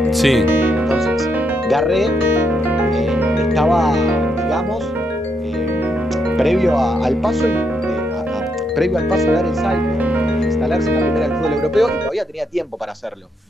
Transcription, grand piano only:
\new Staff \with { instrumentName = "Grand piano" } { \time 3/4 \key des \major \tempo 4 = 104 r16 c'16 ees'16 ees'16 ges'16 c'16 ges'16 bes'16 ees'16 c'16 c''16 r16 | r16 c'16 ees'16 ees'16 f'16 c'16 f'16 aes'16 r16 c'16 bes'16 r16 | r16 c'16 ees'16 ees'16 f'16 c'16 f'16 aes'16 r16 c'16 bes'16 r16 | r8 ees'16 ees'16 ges'16 c'16 ges'16 bes'16 r16 c'16 c''16 r16 |
r8 ees'16 ees'16 ges'16 c'16 ges'16 bes'16 r16 c'16 c''16 r16 | r8 ees'16 ees'16 f'16 c'16 f'16 aes'16 r16 c'16 bes'16 r16 | r8 ees'16 ees'16 f'16 c'16 f'16 aes'16 r16 c'16 bes'16 r16 | }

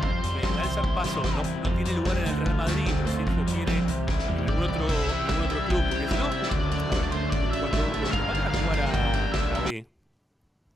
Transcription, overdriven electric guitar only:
\new Staff \with { instrumentName = "Overdriven electric guitar" } { \time 4/4 \key c \mixolydian \tempo 4 = 148 f8 g8 c'8 c8 e'8 g8 c'8 e'8 | f8 g8 c'8 d8 f'8 a8 c'8 f'8 | f8 g8 c'8 c8 e'8 g8 c'8 e'8 | <c g c' e'>8 <g c' e'>8 <c g c' e'>8 <g c' e'>4. <c g c' e'>8 <g c' e'>8 |
<d fis a d'>8 <fis a d'>8 <d fis a d'>8 <fis a d'>4. <d fis a d'>8 <fis a d'>8 | <g, d g bes d'>8 <g bes d'>8 <d g bes d'>8 <g bes d'>4. <g, d g bes d'>8 <g bes d'>8 | }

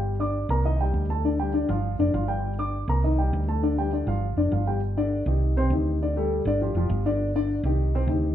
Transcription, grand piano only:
\new Staff \with { instrumentName = "Grand piano" } { \time 4/4 \key g \minor \tempo 4 = 201 <g g' g''>8 <d' d'' d'''>4 <bes bes' bes''>8 <ees ees' ees''>8 <g g' g''>4 <a a' a''>8 | <d d' d''>8 <g g' g''>8 <d d' d''>8 <f f' f''>4 <d d' d''>8 <f f' f''>8 <g g' g''>8~ | <g g' g''>8 <d' d'' d'''>4 <bes bes' bes''>8 <ees ees' ees''>8 <g g' g''>4 <a a' a''>8 | <d d' d''>8 <g g' g''>8 <d d' d''>8 <f f' f''>4 <d d' d''>8 <f f' f''>8 <g g' g''>8 |
r8 <d d' d''>4 <ees ees' g'>4 <c c' c''>8 <ees ees' g'>4 | <d d' d''>8 <g g' a'>4 <d d' d''>8 <f f' g'>8 <f f' g'>4 <d d' d''>8~ | <d d' d''>8 <d d' d''>4 <ees ees' g'>4 <c c' c''>8 <ees ees' g'>4 | }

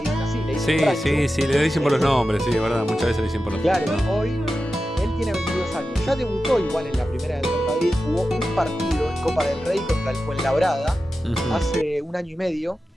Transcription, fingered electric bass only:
\new Staff \with { instrumentName = "Fingered electric bass" } { \clef bass \time 4/4 \key a \major \tempo 4 = 122 a,,2 e,,2 | a,,2 e,,2 | a,,2 e,,2 | a,,2 e,,2 |
a,,2 e,,2 | a,,2 e,,2 | }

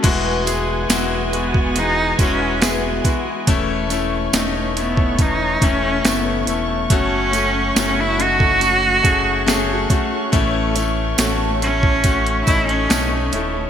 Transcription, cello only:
\new Staff \with { instrumentName = "Cello" } { \time 4/4 \key e \major \tempo 4 = 70 r4. b8 dis'8 cis'8 b8. r16 | r4. b8 dis'8 cis'8 b8. r16 | cis'4 cis'16 e'16 fis'2 r8 | r4. cis'4 e'16 cis'8. r8 | }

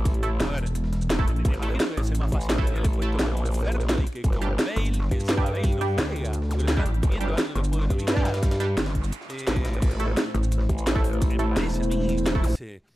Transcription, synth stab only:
\new Staff \with { instrumentName = "Synth stab" } { \time 4/4 \key a \phrygian \tempo 4 = 172 r8 <a e' a'>16 r2 r8 <a e' a'>16 r8 | r8 <a e' a'>16 r2 r8 <a e' a'>16 r8 | r8 <a e' a'>16 r2. r16 | r8 <g d' g'>16 r2 r8 <g d' g'>16 r8 |
r8 <g d' g'>16 r2 r8 <g d' g'>16 r8 | r8 <g d' g'>16 r2 r8 <g d' g'>16 r8 | r8 <g d' g'>16 r2. r16 | r8 <a e' a'>16 r2 r8 <a e' a'>16 r8 |
r8 <a e' a'>16 r2 r8 <a e' a'>16 r8 | }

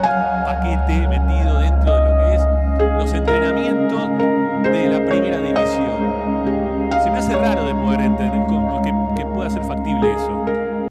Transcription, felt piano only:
\new Staff \with { instrumentName = "Felt piano" } { \time 4/4 \key des \major \tempo 4 = 66 aes''2. aes'8 bes'8~ | \key des \lydian bes'8 bes'8 c''8 des''8 ees''4. f''8 | des''2. aes'8 bes'8 | }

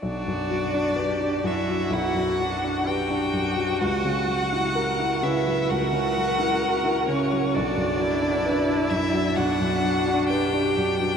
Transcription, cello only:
\new Staff \with { instrumentName = "Cello" } { \time 4/4 \key b \minor \tempo 4 = 64 d'4. e'8 fis'4 g'4 | fis'4. e'8 fis'4. cis'8 | d'4. e'8 fis'4 g'4 | }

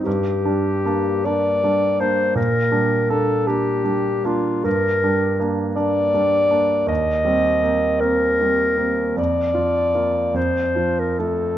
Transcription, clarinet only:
\new Staff \with { instrumentName = "Clarinet" } { \time 6/8 \key g \minor \tempo 4. = 52 g'4. d''4 c''8 | bes'4 a'8 g'4 f'8 | \key c \dorian bes'4~ bes'16 r16 d''4. | ees''4. bes'4. |
d''4. c''8. bes'16 a'8 | }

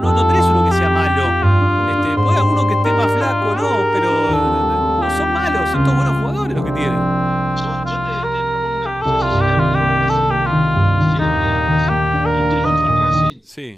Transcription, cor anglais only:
\new Staff \with { instrumentName = "Cor anglais" } { \time 3/4 \key c \minor \tempo 4 = 83 a'4 g'4 f'4 | c''4 bes'8 f'8 bes'4 | a'4 g'4 f'8. r16 | c'4. f'8 bes'8. g'16 |
a'16 f'16 g'16 f'16 g'8 a'16 g'16 f'4 | ees'4 g'8 bes'8 ees''4 | }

